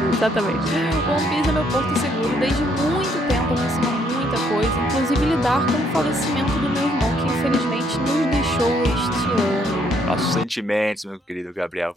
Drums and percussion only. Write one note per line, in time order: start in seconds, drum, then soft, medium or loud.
0.13 snare loud
0.13 closed hi-hat medium
0.13 low conga medium
0.27 high conga medium
0.39 closed hi-hat medium
0.66 snare soft
0.66 closed hi-hat medium
0.66 low conga medium
0.92 kick medium
0.92 closed hi-hat medium
0.92 high conga medium
1.06 low conga medium
1.18 closed hi-hat medium
1.44 kick loud
1.44 closed hi-hat medium
1.44 high conga medium
1.70 closed hi-hat medium
1.96 snare loud
1.96 closed hi-hat medium
1.96 low conga medium
2.11 high conga medium
2.23 closed hi-hat medium
2.49 kick loud
2.49 closed hi-hat medium
2.49 low conga medium
2.77 closed hi-hat medium
2.77 high conga medium
2.77 low conga soft
2.91 low conga medium
3.04 closed hi-hat medium
3.30 kick loud
3.30 closed hi-hat medium
3.30 high conga medium
3.30 low conga soft
3.43 low conga medium
3.56 closed hi-hat medium
3.83 snare loud
3.83 closed hi-hat medium
3.83 low conga medium
3.96 high conga medium
4.09 closed hi-hat medium
4.36 closed hi-hat medium
4.36 low conga medium
4.62 kick medium
4.62 closed hi-hat medium
4.62 high conga medium
4.76 low conga medium
4.90 closed hi-hat medium
5.15 kick loud
5.15 closed hi-hat medium
5.15 high conga medium
5.15 low conga soft
5.28 low conga medium
5.42 closed hi-hat medium
5.68 snare loud
5.68 closed hi-hat medium
5.68 low conga medium
5.82 high conga medium
5.95 closed hi-hat medium
6.21 closed hi-hat medium
6.21 low conga medium
6.48 kick medium
6.48 closed hi-hat medium
6.48 high conga medium
6.61 low conga medium
6.75 closed hi-hat medium
7.01 kick loud
7.01 closed hi-hat medium
7.01 high conga medium
7.01 low conga soft
7.15 low conga medium
7.28 closed hi-hat medium
7.54 snare loud
7.54 closed hi-hat medium
7.54 low conga medium
7.68 high conga medium
7.80 snare soft
7.80 closed hi-hat medium
8.06 closed hi-hat medium
8.06 low conga medium
8.33 kick medium
8.33 closed hi-hat medium
8.33 high conga medium
8.45 low conga medium
8.59 closed hi-hat medium
8.85 kick loud
8.85 closed hi-hat medium
8.85 high conga medium
8.99 low conga medium
9.12 snare soft
9.12 closed hi-hat medium
9.12 low conga soft
9.25 low conga soft
9.38 snare loud
9.38 closed hi-hat medium
9.38 low conga medium
9.51 high conga medium
9.65 closed hi-hat medium
9.91 kick loud
9.91 snare medium
9.91 low conga medium
10.18 high tom medium
10.18 high conga medium
10.18 low conga soft
10.31 mid tom medium
10.31 low conga medium